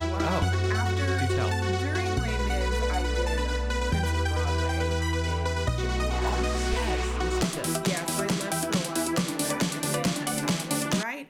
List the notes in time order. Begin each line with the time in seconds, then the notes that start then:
Already playing: E2 E3 E4 G4 B4
0.20 E4
0.31 E4
0.41 F#2 A3 C4 F#4 F#5
0.53 F#4
0.63 F#4
0.74 F#5
0.85 F#4
0.96 F#4
1.07 F#4
1.18 F#5
1.29 F#4
1.40 F#4
1.51 A5
1.62 F#4
1.73 F#4
1.95 F#4
2.06 F#4
2.17 B1 B3 D4 F#5
2.28 B4
2.39 B4
2.50 F#5
2.61 B4
2.71 B4
2.82 B4
2.93 F#5
3.04 B4
3.15 B4
3.26 A5
3.37 B4
3.48 B4
3.70 B4
3.81 B4
3.92 E2 E3 E4 G4 B4 G5
4.03 B4
4.14 B4
4.25 G5
4.36 B4
4.47 B4
4.58 B4
4.69 G5
4.80 B4
4.91 B4
5.02 B5
5.13 B4
5.23 B4
5.45 B4
5.56 B4
5.67 B1 A3 B3 D#4 D#5, noise sweep
5.78 F#4
5.89 F#4
6.00 D#5
6.10 F#4
6.21 F#4
6.32 F#4
6.43 D#5
6.54 F#4
6.65 F#4
6.76 B4
6.87 F#4
6.98 F#4
7.20 F#4
7.31 F#4
7.42 E3 E4 G4 B4 E5, kick, snare, closed hi-hat
7.53 E4, closed hi-hat
7.64 E2 E4, open hi-hat
7.75 G4 E5, closed hi-hat
7.86 E4, kick, snare, closed hi-hat
7.97 E4, closed hi-hat
8.08 E2 E4, open hi-hat
8.19 G4 E5, closed hi-hat
8.29 E4, kick, snare, closed hi-hat
8.40 E4, closed hi-hat
8.51 E2 E5 G5, open hi-hat
8.62 E4, closed hi-hat
8.73 E4, kick, snare, closed hi-hat
8.85 closed hi-hat
8.95 E2 E4, open hi-hat
9.06 E4, closed hi-hat
9.17 D3 A3 C4 B4 D5, kick, snare, closed hi-hat
9.28 D4, closed hi-hat
9.39 D2 D4, open hi-hat
9.50 B4 D5, closed hi-hat
9.61 D4, kick, snare, closed hi-hat
9.72 D4, closed hi-hat
9.83 D2 D4, open hi-hat
9.94 B4 D5, closed hi-hat
10.05 D4, kick, snare, closed hi-hat
10.16 D4, closed hi-hat
10.27 D2 D5 F#5, open hi-hat
10.38 D4, closed hi-hat
10.49 D4, kick, snare, closed hi-hat
10.60 closed hi-hat
10.71 D2 D4, open hi-hat
10.81 D4, closed hi-hat
10.92 B3 D#4 B4 D#5, kick, snare, closed hi-hat